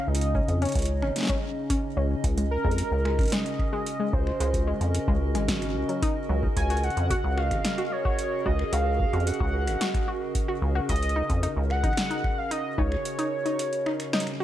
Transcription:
Already playing: ambient pad C#3 C#4 D#4 D#5
0.08 acid bass C#2, soft synth lead D#5
0.15 closed hi-hat
0.21 closed hi-hat
0.35 synth pluck C#4, kick
0.48 acid bass F2, closed hi-hat
0.62 synth pluck C#4, soft synth lead C#5, closed hi-hat
0.65 closed hi-hat
0.69 closed hi-hat
0.72 acid bass C#2, kick, closed hi-hat
0.75 closed hi-hat
0.79 closed hi-hat
0.82 closed hi-hat
0.85 closed hi-hat
1.02 acid bass G#1, synth pluck C#4, finger snap
1.16 snare, closed hi-hat
1.18 snare
1.20 snare
1.23 snare
1.25 snare
1.27 synth pluck C#4, finger snap, kick, snare, closed hi-hat
1.70 synth pluck C#4, kick, closed hi-hat
1.97 acid bass C#2, synth pluck C#4
2.24 acid bass C#2, kick, closed hi-hat
2.38 synth pluck G#3, closed hi-hat
2.47 ambient pad F#4
2.51 soft synth lead A#4, ambient pad A#4
2.64 acid bass F2, synth pluck G#3, kick
2.71 closed hi-hat
2.78 closed hi-hat
2.91 acid bass C#2
3.05 synth pluck G#3, finger snap
3.19 acid bass G#1, finger snap, kick, closed hi-hat
3.21 closed hi-hat
3.23 closed hi-hat
3.26 closed hi-hat
3.28 closed hi-hat
3.30 synth pluck G#3, soft synth lead D#5, snare, closed hi-hat
3.32 closed hi-hat
3.46 closed hi-hat
3.59 finger snap, kick
3.73 synth pluck G#3
3.86 closed hi-hat
4.00 synth pluck G#3
4.13 acid bass C#2, soft synth lead C5, kick
4.27 finger snap
4.40 acid bass C#2, synth pluck G#3, closed hi-hat
4.54 kick, closed hi-hat
4.67 synth pluck G#3
4.81 acid bass F2, closed hi-hat
4.95 closed hi-hat
5.08 acid bass C#2, synth pluck G#3, kick
5.35 acid bass G#1, synth pluck G#3, finger snap, closed hi-hat
5.48 kick, snare, closed hi-hat
5.62 finger snap, closed hi-hat
5.75 acid bass C#2
5.89 synth pluck F#3, closed hi-hat
6.02 synth pluck D#4, kick, closed hi-hat
6.29 acid bass C#2, synth pluck F#3
6.43 kick
6.56 acid bass C#2, soft synth lead G#5, kick, closed hi-hat
6.70 synth pluck F#4, closed hi-hat
6.77 ambient pad G#4, closed hi-hat
6.84 soft synth lead F#5, closed hi-hat
6.90 closed hi-hat
6.97 acid bass F2, closed hi-hat
7.10 synth pluck F#4, kick, closed hi-hat
7.24 acid bass C#2
7.38 synth pluck F#4, soft synth lead F5, finger snap
7.51 acid bass G#1, finger snap, kick, closed hi-hat
7.65 snare, closed hi-hat
7.78 synth pluck F#4, closed hi-hat
7.92 soft synth lead C#5
8.05 synth pluck F#4, kick
8.19 closed hi-hat
8.46 acid bass C#2, synth pluck F#4, soft synth lead D#5, kick
8.59 finger snap
8.73 acid bass C#2, synth pluck F#4, soft synth lead F5, closed hi-hat
9.00 kick
9.13 acid bass F2, synth pluck F#4, closed hi-hat
9.20 closed hi-hat
9.27 soft synth lead F#5, closed hi-hat
9.40 acid bass C#2, synth pluck F#4, kick
9.67 acid bass G#1, finger snap, closed hi-hat
9.81 synth pluck F#4, snare, closed hi-hat
9.94 finger snap, kick, closed hi-hat
10.08 synth pluck F#4
10.35 kick, closed hi-hat
10.48 synth pluck F#4
10.62 acid bass C#2
10.75 synth pluck F#4
10.89 acid bass C#2, soft synth lead D#5, kick, closed hi-hat
10.96 closed hi-hat
11.03 closed hi-hat
11.09 closed hi-hat
11.16 synth pluck D#4
11.29 acid bass F2, kick, closed hi-hat
11.43 synth pluck D#4, closed hi-hat
11.56 acid bass C#2
11.70 soft synth lead F#5, finger snap
11.83 acid bass G#1, synth pluck D#4, finger snap, kick, closed hi-hat
11.93 finger snap
11.97 snare, closed hi-hat
12.02 finger snap
12.10 synth pluck D#4, closed hi-hat
12.24 finger snap, kick
12.38 soft synth lead F5
12.51 synth pluck D#4, soft synth lead D#5, closed hi-hat
12.78 acid bass C#2, synth pluck D#4, soft synth lead C#5, kick
12.92 finger snap
13.05 closed hi-hat
13.19 synth pluck D#4, closed hi-hat
13.46 synth pluck D#4, closed hi-hat
13.59 closed hi-hat
13.73 closed hi-hat
13.86 synth pluck D#4, finger snap
14.00 finger snap, closed hi-hat
14.13 synth pluck D#4, snare
14.20 closed hi-hat
14.27 finger snap, closed hi-hat
14.40 synth pluck F#4

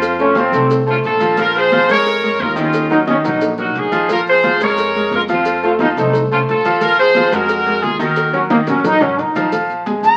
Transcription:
Already playing: upright bass F2, grand piano F3 F4 F5, horn section C4 F4
0.02 cowbell, high conga, maracas
0.19 grand piano A3 A4 C5, trombone section C#4, high conga, maracas
0.35 grand piano F3 F4 F5, trombone section C4, cowbell, high conga, maracas
0.52 upright bass C2, grand piano A3 A4 C5, cowbell, high conga, low conga, maracas
0.70 cowbell, high conga, maracas
0.87 grand piano A3 A4 C5, horn section C#4 F4, high conga, maracas
1.04 upright bass A#1, horn section F4 A4, cowbell, high conga, maracas
1.20 grand piano F3 F4 F5, cowbell, high conga, maracas
1.37 grand piano F3 F4 F5, horn section F4 A#4, cowbell, high conga, maracas
1.55 horn section G#4 C5, high conga, maracas
1.72 grand piano F3 F4 F5, cowbell, high conga, maracas
1.89 upright bass F2, grand piano G#3 G#4 A#4, horn section A#4 C#5, cowbell, high conga, maracas
2.06 cowbell, high conga, maracas
2.23 grand piano G#3 G#4 A#4, high conga, maracas
2.39 upright bass D#2, horn section F4 A#4, cowbell, high conga, maracas
2.56 grand piano D#3 D#4 D#5, horn section C#4 F4, cowbell, high conga, maracas
2.73 cowbell, high conga, maracas
2.90 grand piano F#3 F#4 A#4, trombone section D#4, maracas
3.07 grand piano D#3 D#4 D#5, trombone section C#4, cowbell, high conga, maracas
3.24 upright bass A#1, grand piano F#3 F#4 A#4, trombone section D#4, cowbell, high conga, low conga, maracas
3.41 cowbell, maracas
3.58 grand piano F#3 F#4 A#4, horn section D#4 F#4, high conga, maracas
3.75 upright bass A#1, horn section D#4 G#4, cowbell, high conga, maracas
3.92 grand piano F3 F4 F5, cowbell, high conga, maracas
4.09 grand piano F3 F4 F5, horn section F4 A#4, cowbell, high conga, maracas
4.27 horn section G#4 C5, high conga, maracas
4.43 grand piano F3 F4 F5, cowbell, high conga, maracas
4.60 upright bass F2, grand piano G#3 G#4 A#4, horn section A#4 C#5, cowbell, high conga, maracas
4.77 cowbell, high conga, maracas
4.95 grand piano G#3 G#4 A#4, high conga, maracas
5.11 upright bass F2, cowbell, high conga, maracas
5.15 horn section F4 A#4
5.28 grand piano F3 F4 F5, horn section C4, cowbell, high conga, maracas
5.33 horn section F4
5.45 cowbell, high conga, maracas
5.62 grand piano A3 A4 C5, trombone section F4, high conga, maracas
5.79 grand piano F3 F4 F5, trombone section D#4, cowbell, high conga, maracas
5.96 upright bass C2, grand piano A3 A4 C5, trombone section D#4, cowbell, high conga, low conga, maracas
6.13 cowbell, high conga, low conga, maracas
6.31 upright bass C2, grand piano A3 A4 C5, horn section C#4 F4, high conga, maracas
6.48 upright bass A#1, horn section F4 A4, cowbell, high conga, maracas
6.64 grand piano F3 F4 F5, cowbell, high conga, maracas
6.81 grand piano F3 F4 F5, horn section F4 A#4, cowbell, high conga, maracas
6.98 horn section G#4 C5, high conga, maracas
7.15 grand piano F3 F4 F5, cowbell, high conga, maracas
7.32 upright bass F2, grand piano G#3 G#4 A#4, horn section F#4 A#4, cowbell, high conga, maracas
7.49 cowbell, high conga, maracas
7.66 grand piano G#3 G#4 A#4, high conga, maracas
7.82 upright bass D#2, horn section F4 G#4, cowbell, high conga, maracas
7.99 grand piano D#3 D#4 D#5, horn section F#4 A#4, cowbell, high conga, maracas
8.16 cowbell, high conga, maracas
8.33 grand piano F#3 F#4 A#4, trombone section C#4, high conga, maracas
8.50 grand piano D#3 D#4 D#5, trombone section A#3, cowbell, high bongo, high conga, maracas
8.67 upright bass A#1, grand piano F#3 F#4 A#4, trombone section C#4, cowbell, high conga, maracas
8.84 trombone section D#4, cowbell, low bongo, low conga, maracas
9.01 upright bass G#1, grand piano F#3 F#4 A#4, trombone section C#4, low bongo, low conga, maracas
9.18 upright bass A#1, trombone section D#4, cowbell, maracas
9.35 grand piano F3 F4 F5, cowbell, low bongo, low conga, maracas
9.52 grand piano F3 F4 F5, cowbell, high conga, maracas
9.69 high conga, maracas
9.86 grand piano G#3 G#4 G#5, cowbell, high conga, maracas
10.03 upright bass F2, flute A#5, cowbell, high conga, maracas

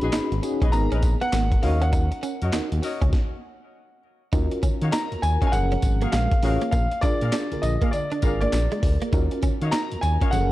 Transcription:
Already playing: fm electric piano C#4 D#4 F#4 G#4 B4, grand piano B5
0.01 analog synth bass A#1, fm electric piano C#4 D#4 F#4 G#4, horn section F#4 G#4 B4 D#5, closed hi-hat
0.12 analog synth bass G#1, clean electric guitar D#4, snare, clap, closed hi-hat, tambourine
0.32 analog synth bass G#1, closed hi-hat
0.42 fm electric piano C#4 D#4 F#4 G#4, muted clean electric guitar stroke, closed hi-hat, tambourine
0.61 analog synth bass B1, clean electric guitar C#4, horn section F#4 G#4 B4 D#5, kick, closed hi-hat
0.72 analog synth bass G#1, fm electric piano B3 D#4 G#4 A#4, grand piano A#5, closed hi-hat, tambourine
0.92 analog synth bass A#1, clean electric guitar C#4, horn section G#4 A#4 B4 D#5, closed hi-hat
1.03 muted clean electric guitar stroke, kick, closed hi-hat, tambourine
1.21 clean electric guitar B3, grand piano F#5, closed hi-hat
1.33 analog synth bass G#1, clean electric guitar A#3, snare, clap, closed hi-hat, tambourine
1.52 kick, closed hi-hat
1.63 analog synth bass D#2, fm electric piano C#4 D#4 F#4 A#4, horn section F#4 A#4 C#5 D#5, grand piano F5, muted clean electric guitar stroke, open hi-hat
1.81 clean electric guitar C#4, grand piano F#5, closed hi-hat
1.93 clean electric guitar D#4, kick, closed hi-hat, tambourine
2.12 muted clean electric guitar stroke, closed hi-hat
2.23 clean electric guitar C#4, closed hi-hat, tambourine
2.41 analog synth bass F#2, horn section F#4 A#4 C#5 D#5, closed hi-hat
2.53 analog synth bass D#2, clean electric guitar D#4, snare, clap, closed hi-hat, tambourine
2.72 analog synth bass D#2, closed hi-hat
2.82 horn section F#4 A#4 C#5 D#5, muted clean electric guitar stroke, open hi-hat, tambourine
3.01 analog synth bass C#2, clean electric guitar C#4, kick, closed hi-hat
3.13 kick, snare
4.33 analog synth bass D#2, fm electric piano C#4 F4 F#4 A#4, clean electric guitar D#4, kick, closed hi-hat, tambourine
4.51 muted clean electric guitar stroke, closed hi-hat
4.63 analog synth bass D#3, clean electric guitar C#4, kick, closed hi-hat, tambourine
4.81 analog synth bass D#3, horn section F#4 C#5 D#5 F5, closed hi-hat
4.92 clean electric guitar D#4, grand piano A#5, snare, clap, closed hi-hat, tambourine
5.12 analog synth bass D#2, closed hi-hat
5.22 analog synth bass D#2, grand piano G#5, muted clean electric guitar stroke, closed hi-hat, tambourine
5.42 clean electric guitar C#4, horn section F#4 C#5 D#5 F5, kick, closed hi-hat
5.47 grand piano G#5
5.52 analog synth bass F#1, fm electric piano F3 C#4 G#4 A#4, grand piano F#5, closed hi-hat, tambourine
5.72 clean electric guitar C#4, closed hi-hat
5.82 analog synth bass G#1, muted clean electric guitar stroke, kick, closed hi-hat, tambourine
6.01 clean electric guitar A#3, horn section F#4 G#4 A#4 F5, closed hi-hat
6.12 analog synth bass A#1, clean electric guitar G#3, grand piano F5, snare, clap, closed hi-hat, tambourine
6.31 kick, closed hi-hat
6.43 analog synth bass A1, fm electric piano C#4 F4 G#4 C#5, horn section F#4 G#4 A#4 F5, muted clean electric guitar stroke, open hi-hat
6.61 clean electric guitar A#3, closed hi-hat
6.71 analog synth bass A#1, clean electric guitar A#3, grand piano F5, kick, closed hi-hat, tambourine
6.91 muted clean electric guitar stroke, closed hi-hat
7.01 analog synth bass A#2, fm electric piano D4 F4 G#4 A#4, clean electric guitar D4, grand piano D5, kick, closed hi-hat, tambourine
7.21 analog synth bass A#2, horn section G#4 A#4 D5 F5, closed hi-hat
7.32 clean electric guitar D4, snare, clap, closed hi-hat, tambourine
7.52 analog synth bass A#1, fm electric piano D3 F4 G#4 A#4, closed hi-hat
7.62 analog synth bass A#1, grand piano D#5, muted clean electric guitar stroke, closed hi-hat, tambourine
7.82 clean electric guitar A#3, horn section G#4 A#4 D5 F5, kick, closed hi-hat
7.91 grand piano D5, closed hi-hat, tambourine
8.12 clean electric guitar D4, closed hi-hat
8.22 analog synth bass G#1, fm electric piano D4 F4 G#4 A#4, horn section G#4 A#4 D5 F5, muted clean electric guitar stroke, kick, closed hi-hat, tambourine
8.41 clean electric guitar A#3, grand piano D5, closed hi-hat
8.53 analog synth bass A#1, snare, clap, closed hi-hat, tambourine
8.72 clean electric guitar G#3, closed hi-hat
8.83 analog synth bass D2, muted clean electric guitar stroke, kick, open hi-hat
9.02 clean electric guitar A#3, closed hi-hat
9.13 analog synth bass D#2, fm electric piano C#4 F4 F#4 A#4, clean electric guitar D#4, kick, closed hi-hat, tambourine
9.31 muted clean electric guitar stroke, closed hi-hat
9.42 analog synth bass D#3, clean electric guitar C#4, kick, closed hi-hat, tambourine
9.62 analog synth bass D#3, horn section F#4 C#5 D#5 F5, closed hi-hat
9.71 clean electric guitar D#4, grand piano A#5, snare, clap, closed hi-hat, tambourine
9.92 analog synth bass D#2, closed hi-hat
10.01 analog synth bass D#2, grand piano G#5, muted clean electric guitar stroke, closed hi-hat, tambourine
10.21 clean electric guitar C#4, horn section F#4 C#5 D#5 F5, kick, closed hi-hat
10.31 analog synth bass F#1, fm electric piano F3 C#4 G#4 A4, grand piano F#5, closed hi-hat, tambourine
10.41 fm electric piano A#4

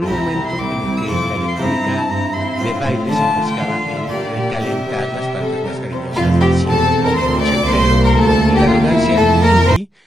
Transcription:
0.05 harpsichord C4 E4 G4, violin A#5
0.09 harpsichord C2, cello section C2, viola section C4, violin section E4 G4
0.33 harpsichord C2, cello section C2, viola section C4, violin section E4 G4
0.47 violin C6
0.58 harpsichord C2, cello section C2, viola section C4, violin section E4 G4, violin D6
0.84 harpsichord C2, cello section C2, viola section C4, violin section E4 G4
0.97 violin E6
1.05 harpsichord C4 F4 A4
1.09 harpsichord F2, cello section F2, viola section C4, violin section F4 A4, violin D6
1.34 harpsichord F2, cello section F2, viola section C4, violin section F4 A4
1.48 violin C6
1.54 harpsichord C4 E4 C5
1.59 harpsichord G2, cello section G2, viola section C4, violin section E4 C5, violin A#5
1.84 harpsichord G2, cello section G2, viola section C4, violin section E4 C5
1.98 violin A5
2.09 harpsichord G2, cello section G2, viola section C4, violin section E4 C5, violin A#5
2.34 cello section G2, harpsichord G2, viola section C4, violin section E4 C5, violin C6
2.56 harpsichord C4 F4 C5
2.60 harpsichord A2, cello section A2, viola section C4, violin section F4 C5
2.85 harpsichord A2, cello section A2, viola section C4, violin section F4 C5
3.06 harpsichord A3 F4 D5
3.10 cello section D3, harpsichord D3, viola section A3, violin section F4 D5, violin A5
3.35 cello section D3, harpsichord D3, viola section A3, violin section F4 D5
3.47 violin G5
3.60 cello section D3, harpsichord D3, viola section A3, violin section F4 D5, violin F5
3.85 cello section D3, harpsichord D3, viola section A3, violin section F4 D5
3.98 violin E5
4.07 harpsichord A#2 G4 D5, cello section A#2, viola section G3, violin section G4 D5, violin D5
4.35 cello section A#2, harpsichord A#2, viola section G3, violin section G4 D5, violin D5
4.60 cello section C3, harpsichord C3 G4 C5, viola section G3, violin section G4 C5, violin E5
4.87 cello section C3, harpsichord C3, viola section G3, violin section G4 C5
5.13 cello section C3, harpsichord C3, viola section G3, violin section G4 C5
5.39 harpsichord C3, cello section C3, viola section G3, violin section A4 C5
5.64 cello section C3, harpsichord C3, viola section G3, violin section A#4 C5
5.90 cello section C3, harpsichord C3, viola section G3, violin section C5
6.12 harpsichord A3 F4 A4
6.16 double bass section F1, cello section F2, harpsichord F2, viola section C4, violin section F4 F5, violin F4
6.41 violin G4, violin section G4 G5
6.67 double bass section E1, harpsichord E2, cello section E2, viola section C4, violin section A4 A5, violin A4
7.04 violin section A#4 A#5, violin A#4
7.16 cello section D2, double bass section D2, harpsichord D2, viola section C4, violin section C5 C6, violin C5
7.40 violin D5, violin section D5 D6
7.63 harpsichord A#3 E4 G4, violin C5, violin section C5 C6
7.67 cello section C2, harpsichord C2, double bass section C2, viola section A#3
8.04 violin section A#4 A#5, violin A#4
8.16 cello section D2, double bass section D2, harpsichord D2, violin section A4 A5, violin A4
8.54 violin section G4 G5, violin G4
8.67 double bass section E1, cello section E2, harpsichord E2, violin section F4 F5, violin F4
8.92 violin section E4 E5, violin E4
9.14 cello section F2, harpsichord A3 F4 A4, viola section A3, violin section A4 A5, violin A4
9.19 double bass section F1, harpsichord F2
9.42 violin section A#4 A#5, violin A#4
9.67 double bass section A1, cello section A2, harpsichord A2, viola section A3, violin section C5 C6, violin C5

